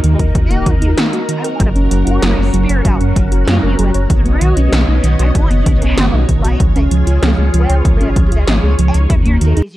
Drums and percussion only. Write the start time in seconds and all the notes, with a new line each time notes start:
0.04 closed hi-hat
0.19 kick, closed hi-hat
0.35 kick, closed hi-hat
0.51 closed hi-hat
0.66 kick, closed hi-hat
0.82 closed hi-hat
0.98 snare, closed hi-hat
1.13 closed hi-hat
1.29 closed hi-hat
1.44 closed hi-hat
1.60 kick, closed hi-hat
1.76 closed hi-hat
1.91 closed hi-hat
2.07 closed hi-hat
2.22 snare, closed hi-hat
2.54 closed hi-hat
2.69 closed hi-hat
2.85 kick, closed hi-hat
3.01 closed hi-hat
3.16 kick, closed hi-hat
3.32 closed hi-hat
3.48 snare, closed hi-hat
3.79 closed hi-hat
3.94 closed hi-hat
4.10 kick, closed hi-hat
4.26 closed hi-hat
4.41 closed hi-hat
4.57 closed hi-hat
4.73 snare, closed hi-hat
5.04 closed hi-hat
5.19 closed hi-hat
5.35 kick, closed hi-hat
5.51 closed hi-hat
5.66 kick, closed hi-hat
5.82 closed hi-hat
5.98 snare, closed hi-hat
6.29 kick, closed hi-hat
6.45 closed hi-hat
6.60 kick, closed hi-hat
6.76 closed hi-hat
6.91 closed hi-hat
7.07 closed hi-hat
7.23 snare, closed hi-hat
7.54 closed hi-hat
7.70 closed hi-hat
7.85 kick, closed hi-hat
8.01 closed hi-hat
8.16 kick, closed hi-hat
8.32 closed hi-hat
8.48 snare, closed hi-hat
8.79 closed hi-hat
8.94 closed hi-hat
9.10 kick, closed hi-hat
9.26 closed hi-hat
9.41 closed hi-hat
9.57 closed hi-hat